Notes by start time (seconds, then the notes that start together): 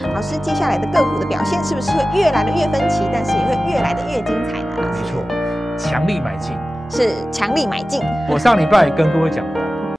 0.04 G1 D#5
0.48 G2 G5
0.96 A#3 D#4 C6
1.40 G3 A#5
1.88 G#1 G#5
2.33 G#2 G5
2.79 C4 F4 F5
3.28 F3 G5
3.78 A#1 F5
4.26 A#3 D#4 D#5
4.77 A#1 A#4
5.30 A#3 D4 D5
5.84 D#2 D#5
6.41 A#2
6.93 A#3 D#4 A#4
7.48 G3 G5
8.01 D#2 F5
8.28 D#4
8.54 C#4 D#5
8.78 G3 C#5
9.04 C5
9.31 D#4
9.55 C#4 A#4
9.82 G3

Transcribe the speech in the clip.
老师，接下来的个股的表现是不是会越来的越分歧，但是也会越来的越精彩呢？老师没，错，强力买进。是强力买进，我上礼拜跟各位讲哦，